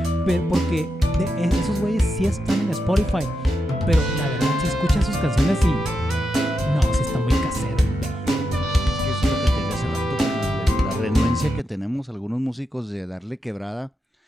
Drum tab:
CC |----------------|----------------|x---------------|----------------|
HH |x-x-x-x-x-x-x-x-|x-x-x-x-x-x-----|--x-x-x-x-x-x-x-|x-x-x-x-x-x-x-x-|
SD |----o-------o---|----o-------o---|----o-------o---|----o-------o-o-|
T2 |----------------|--------------o-|----------------|----------------|
FT |----------------|---------------o|----------------|----------------|
BD |--------oo--o---|o-------oo--o---|o-------oo--o-o-|--------oo--o---|

CC |----------------|----------------|
HH |x-x-x-x-x-x-x-x-|x-x-x-x-x-x-x-x-|
SD |----o-------o---|----o-------o-o-|
T2 |----------------|----------------|
FT |----------------|----------------|
BD |o-------oo--o-o-|--------oo--o---|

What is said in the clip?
Pero porque e- esos güeyes sí están en Spotify, pero la verdad si escuchas sus canciones y no, sí está muy casero el pedo, güey. Es que es lo que te decía hace rato, carnal. La renuencia que tenemos algunos músicos de darle quebrada